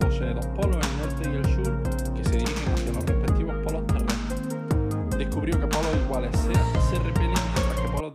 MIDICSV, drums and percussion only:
0, 0, Header, 1, 2, 480
1, 0, Start_track
1, 0, Key_signature, -5, "minor"
1, 0, Tempo, 408163
1, 15, Time_signature, 4, 2, 24, 8
1, 9417, End_track
2, 0, Start_track
2, 0, Title_t, "Drums"
2, 15, Note_on_c, 9, 36, 124
2, 15, Note_on_c, 9, 42, 81
2, 133, Note_off_c, 9, 36, 0
2, 133, Note_off_c, 9, 42, 0
2, 495, Note_on_c, 9, 42, 83
2, 613, Note_off_c, 9, 42, 0
2, 735, Note_on_c, 9, 36, 94
2, 735, Note_on_c, 9, 42, 67
2, 853, Note_off_c, 9, 36, 0
2, 853, Note_off_c, 9, 42, 0
2, 855, Note_on_c, 9, 42, 69
2, 972, Note_on_c, 9, 39, 98
2, 973, Note_off_c, 9, 42, 0
2, 975, Note_on_c, 9, 42, 84
2, 976, Note_on_c, 9, 38, 122
2, 1089, Note_off_c, 9, 39, 0
2, 1093, Note_off_c, 9, 42, 0
2, 1094, Note_off_c, 9, 38, 0
2, 1215, Note_on_c, 9, 42, 76
2, 1295, Note_off_c, 9, 42, 0
2, 1295, Note_on_c, 9, 42, 61
2, 1375, Note_off_c, 9, 42, 0
2, 1375, Note_on_c, 9, 42, 45
2, 1455, Note_off_c, 9, 42, 0
2, 1455, Note_on_c, 9, 42, 88
2, 1573, Note_off_c, 9, 42, 0
2, 1695, Note_on_c, 9, 36, 97
2, 1695, Note_on_c, 9, 42, 79
2, 1812, Note_off_c, 9, 36, 0
2, 1813, Note_off_c, 9, 42, 0
2, 1935, Note_on_c, 9, 42, 82
2, 2053, Note_off_c, 9, 42, 0
2, 2175, Note_on_c, 9, 42, 54
2, 2256, Note_off_c, 9, 42, 0
2, 2256, Note_on_c, 9, 42, 71
2, 2335, Note_off_c, 9, 42, 0
2, 2335, Note_on_c, 9, 42, 91
2, 2415, Note_off_c, 9, 42, 0
2, 2415, Note_on_c, 9, 42, 88
2, 2533, Note_off_c, 9, 42, 0
2, 2655, Note_on_c, 9, 42, 79
2, 2656, Note_on_c, 9, 36, 88
2, 2735, Note_off_c, 9, 42, 0
2, 2735, Note_on_c, 9, 42, 64
2, 2773, Note_off_c, 9, 36, 0
2, 2815, Note_off_c, 9, 42, 0
2, 2815, Note_on_c, 9, 42, 49
2, 2892, Note_on_c, 9, 39, 95
2, 2895, Note_off_c, 9, 42, 0
2, 2895, Note_on_c, 9, 42, 85
2, 2896, Note_on_c, 9, 38, 122
2, 3009, Note_off_c, 9, 39, 0
2, 3010, Note_on_c, 9, 39, 66
2, 3013, Note_off_c, 9, 42, 0
2, 3014, Note_off_c, 9, 38, 0
2, 3014, Note_on_c, 9, 38, 83
2, 3127, Note_off_c, 9, 39, 0
2, 3132, Note_off_c, 9, 38, 0
2, 3135, Note_on_c, 9, 36, 93
2, 3253, Note_off_c, 9, 36, 0
2, 3255, Note_on_c, 9, 38, 71
2, 3373, Note_off_c, 9, 38, 0
2, 3375, Note_on_c, 9, 42, 53
2, 3455, Note_off_c, 9, 42, 0
2, 3455, Note_on_c, 9, 42, 73
2, 3535, Note_off_c, 9, 42, 0
2, 3535, Note_on_c, 9, 42, 86
2, 3615, Note_off_c, 9, 42, 0
2, 3615, Note_on_c, 9, 36, 96
2, 3615, Note_on_c, 9, 42, 80
2, 3732, Note_off_c, 9, 36, 0
2, 3733, Note_off_c, 9, 42, 0
2, 3855, Note_on_c, 9, 36, 123
2, 3855, Note_on_c, 9, 42, 82
2, 3972, Note_off_c, 9, 42, 0
2, 3973, Note_off_c, 9, 36, 0
2, 4335, Note_on_c, 9, 42, 86
2, 4453, Note_off_c, 9, 42, 0
2, 4575, Note_on_c, 9, 42, 65
2, 4576, Note_on_c, 9, 36, 91
2, 4693, Note_off_c, 9, 36, 0
2, 4693, Note_off_c, 9, 42, 0
2, 4695, Note_on_c, 9, 42, 67
2, 4812, Note_on_c, 9, 39, 97
2, 4813, Note_off_c, 9, 42, 0
2, 4815, Note_on_c, 9, 42, 83
2, 4816, Note_on_c, 9, 38, 122
2, 4929, Note_off_c, 9, 39, 0
2, 4933, Note_off_c, 9, 42, 0
2, 4934, Note_off_c, 9, 38, 0
2, 5055, Note_on_c, 9, 42, 76
2, 5135, Note_off_c, 9, 42, 0
2, 5135, Note_on_c, 9, 42, 62
2, 5215, Note_off_c, 9, 42, 0
2, 5215, Note_on_c, 9, 42, 45
2, 5295, Note_off_c, 9, 42, 0
2, 5295, Note_on_c, 9, 42, 88
2, 5413, Note_off_c, 9, 42, 0
2, 5535, Note_on_c, 9, 36, 96
2, 5535, Note_on_c, 9, 42, 83
2, 5653, Note_off_c, 9, 36, 0
2, 5653, Note_off_c, 9, 42, 0
2, 5775, Note_on_c, 9, 42, 82
2, 5893, Note_off_c, 9, 42, 0
2, 6015, Note_on_c, 9, 42, 87
2, 6133, Note_off_c, 9, 42, 0
2, 6255, Note_on_c, 9, 42, 85
2, 6373, Note_off_c, 9, 42, 0
2, 6495, Note_on_c, 9, 42, 78
2, 6496, Note_on_c, 9, 36, 94
2, 6613, Note_off_c, 9, 36, 0
2, 6613, Note_off_c, 9, 42, 0
2, 6732, Note_on_c, 9, 39, 99
2, 6735, Note_on_c, 9, 42, 85
2, 6736, Note_on_c, 9, 38, 121
2, 6849, Note_off_c, 9, 39, 0
2, 6850, Note_on_c, 9, 39, 63
2, 6853, Note_off_c, 9, 42, 0
2, 6854, Note_off_c, 9, 38, 0
2, 6854, Note_on_c, 9, 38, 81
2, 6967, Note_off_c, 9, 39, 0
2, 6972, Note_off_c, 9, 38, 0
2, 6975, Note_on_c, 9, 36, 94
2, 7093, Note_off_c, 9, 36, 0
2, 7215, Note_on_c, 9, 42, 84
2, 7333, Note_off_c, 9, 42, 0
2, 7455, Note_on_c, 9, 36, 94
2, 7455, Note_on_c, 9, 46, 60
2, 7573, Note_off_c, 9, 36, 0
2, 7573, Note_off_c, 9, 46, 0
2, 7695, Note_on_c, 9, 36, 126
2, 7695, Note_on_c, 9, 42, 87
2, 7695, Note_on_c, 9, 49, 100
2, 7813, Note_off_c, 9, 36, 0
2, 7813, Note_off_c, 9, 42, 0
2, 7813, Note_off_c, 9, 49, 0
2, 7935, Note_on_c, 9, 36, 96
2, 8052, Note_off_c, 9, 36, 0
2, 8176, Note_on_c, 9, 42, 83
2, 8293, Note_off_c, 9, 42, 0
2, 8416, Note_on_c, 9, 36, 93
2, 8416, Note_on_c, 9, 42, 80
2, 8533, Note_off_c, 9, 36, 0
2, 8533, Note_off_c, 9, 42, 0
2, 8652, Note_on_c, 9, 39, 97
2, 8656, Note_on_c, 9, 42, 89
2, 8657, Note_on_c, 9, 38, 122
2, 8770, Note_off_c, 9, 39, 0
2, 8773, Note_off_c, 9, 42, 0
2, 8774, Note_off_c, 9, 38, 0
2, 8891, Note_on_c, 9, 39, 84
2, 8895, Note_on_c, 9, 36, 98
2, 8895, Note_on_c, 9, 38, 105
2, 8896, Note_on_c, 9, 42, 66
2, 8976, Note_off_c, 9, 42, 0
2, 8976, Note_on_c, 9, 42, 66
2, 9008, Note_off_c, 9, 39, 0
2, 9013, Note_off_c, 9, 36, 0
2, 9013, Note_off_c, 9, 38, 0
2, 9056, Note_off_c, 9, 42, 0
2, 9056, Note_on_c, 9, 42, 66
2, 9136, Note_off_c, 9, 42, 0
2, 9136, Note_on_c, 9, 42, 89
2, 9253, Note_off_c, 9, 42, 0
2, 9256, Note_on_c, 9, 42, 50
2, 9373, Note_off_c, 9, 42, 0
2, 9376, Note_on_c, 9, 42, 85
2, 9417, Note_off_c, 9, 42, 0
2, 9417, End_track
0, 0, End_of_file